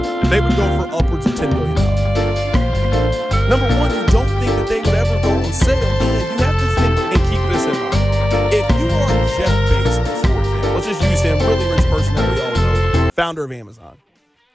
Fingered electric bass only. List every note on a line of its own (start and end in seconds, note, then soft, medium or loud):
0.23 0.58 C2 loud
0.61 0.79 D2 loud
1.77 2.50 G1 medium
2.54 2.72 A#1 medium
2.74 2.91 G1 medium
2.93 3.11 A1 loud
3.31 3.67 G1 medium
3.69 3.87 A#1 medium
4.08 4.62 G1 loud
4.85 5.58 F1 loud
5.62 5.80 E1 loud
5.82 5.99 G1 loud
6.00 6.18 A1 medium
6.39 6.75 F1 loud
6.78 6.96 E1 medium
7.16 7.51 F1 loud
7.93 8.66 G1 medium
8.70 8.88 A#1 loud
8.90 9.07 G1 loud
9.09 9.27 A1 loud
9.47 9.82 G1 loud
9.85 10.03 A#1 loud
10.24 10.78 G1 medium
11.02 11.74 F1 loud
11.78 11.96 E1 loud
11.98 12.15 G1 loud
12.17 12.35 A1 medium
12.55 12.91 F1 loud
12.93 13.10 E1 medium